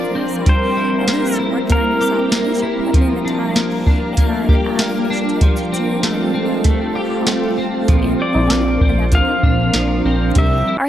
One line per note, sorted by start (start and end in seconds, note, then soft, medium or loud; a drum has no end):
0.00 0.45 F3 medium
0.00 0.46 F3 soft
0.00 0.15 C4 soft
0.00 2.90 C4 medium
0.00 0.44 D4 medium
0.00 0.53 D4 medium
0.00 5.38 A#4 medium
0.00 0.49 D5 medium
0.15 1.08 C4 medium
0.46 2.93 G3 medium
0.46 2.92 G3 medium
0.46 2.92 E4 medium
0.46 1.37 C5 medium
0.46 kick loud
0.46 closed hi-hat medium
0.77 1.38 E4 soft
1.08 1.69 A#3 medium
1.08 snare medium
1.08 closed hi-hat medium
1.39 2.61 E4 soft
1.70 2.31 A#3 medium
1.70 2.29 A#4 medium
1.70 kick medium
1.70 closed hi-hat medium
2.01 4.48 G4 medium
2.32 3.55 A#3 medium
2.32 snare loud
2.32 closed hi-hat medium
2.62 3.00 E4 soft
2.93 5.41 F3 medium
2.93 7.85 G3 medium
2.93 5.39 D4 medium
2.93 5.39 F4 medium
2.93 kick loud
2.93 closed hi-hat medium
3.25 3.85 D4 soft
3.55 4.17 A#3 medium
3.55 snare medium
3.55 closed hi-hat medium
3.87 5.09 D4 soft
3.87 kick medium
4.17 4.79 A#3 medium
4.17 kick medium
4.17 closed hi-hat medium
4.49 6.06 G4 medium
4.49 kick medium
4.79 5.48 A#3 medium
4.79 snare loud
4.79 closed hi-hat medium
5.10 5.48 D4 medium
5.41 7.89 F3 medium
5.41 10.32 C4 medium
5.41 7.86 F4 medium
5.41 7.86 A4 medium
5.41 kick loud
5.41 closed hi-hat medium
5.72 6.34 C4 soft
6.03 6.63 A3 medium
6.03 snare medium
6.03 closed hi-hat medium
6.34 7.57 C4 soft
6.64 7.26 A3 medium
6.64 kick medium
6.64 closed hi-hat medium
6.95 7.95 G4 medium
7.27 7.95 A3 soft
7.27 snare loud
7.27 closed hi-hat medium
7.58 8.20 C4 medium
7.88 8.16 A#1 medium
7.88 10.34 F3 medium
7.88 8.49 F3 medium
7.88 10.34 D4 medium
7.88 10.77 A#4 medium
7.88 kick loud
7.88 closed hi-hat medium
8.20 8.81 C4 soft
8.20 9.16 D5 medium
8.35 8.49 A#1 medium
8.50 8.78 A#1 medium
8.50 9.11 F3 medium
8.50 snare medium
8.50 closed hi-hat medium
8.81 9.22 A#1 medium
8.81 10.05 C4 soft
8.81 kick medium
9.12 9.74 F3 medium
9.12 10.38 F5 medium
9.12 kick medium
9.12 closed hi-hat medium
9.43 9.71 A#1 medium
9.43 10.43 D4 medium
9.43 kick medium
9.73 10.02 A#1 medium
9.73 10.36 F3 medium
9.73 snare loud
9.73 closed hi-hat medium
10.05 10.33 A#1 medium
10.05 10.77 C4 medium
10.35 10.63 C2 medium
10.35 10.77 G3 medium
10.35 10.77 C4 medium
10.35 10.77 E4 medium
10.35 10.77 E5 medium
10.35 kick loud
10.35 closed hi-hat medium
10.67 10.77 E4 soft